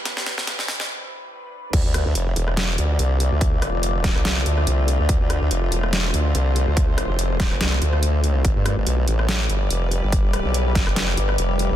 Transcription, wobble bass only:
1.73 D2
1.85 D2
2.06 D2
2.15 F1
2.36 E1
2.78 D2
2.99 C2
3.32 D2
3.74 F1
4.16 C2
4.46 D2
4.67 C2
5.00 D2
5.09 D2
5.21 D2
5.41 D2
5.51 F1
5.72 E1
6.14 D2
6.35 C2
6.67 D2
7.09 F1
7.51 F1
7.61 C2
7.82 D2
8.25 C#2
8.45 G1
8.56 G2
8.77 G1
8.87 B1
9.08 A1
9.50 G1
9.70 F1
10.03 G1
10.45 B1
10.87 F1
11.17 G1
11.38 F1
11.71 G1

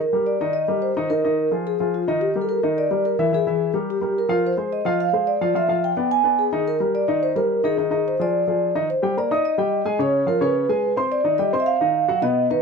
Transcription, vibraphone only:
Already playing: A#4
0.26 D5
0.53 D#5
0.82 C5
1.10 A#4
1.67 G#4
1.94 F4
2.21 G4
2.41 A4
2.49 A#4
2.78 D5
3.05 A#4
3.34 G#4
3.90 G4
4.18 A#4
4.47 C5
4.73 D#5
5.00 F5
5.27 D5
5.56 E5
5.84 G5
6.11 G#5
6.39 G#4
6.68 A#4
6.95 D5
7.23 C5
7.36 A#4
7.65 G#4
8.08 C5
8.22 D5
8.90 C5
9.18 D5
9.45 D#5
10.01 C#5
10.28 A#4
10.42 B4
11.12 D5
11.38 D#5
11.60 E5
11.66 F5
12.22 D#5
12.51 B4

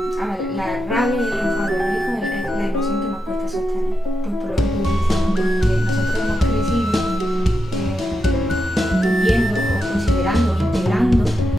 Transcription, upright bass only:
4.58 F#2
4.85 E2
5.24 F#3
5.63 A2
6.02 F#2
6.28 F#2
6.41 F#2
6.68 E2
7.06 F#3
7.46 A2
7.85 F#2
8.12 F#2
8.24 F#2
8.51 E2
8.91 F#3
9.29 A2
9.69 F#2
9.95 F#2
10.08 F#2
10.34 E2
10.73 F#3
11.13 A2
11.52 F#2

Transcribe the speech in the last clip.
a ver, la rabia y el enfado de los hijos es la emoción que más cuesta sostener. Pues por lo que tú dices, ¿no? Porque nosotros hemos crecido eh, viendo o considerando o integrando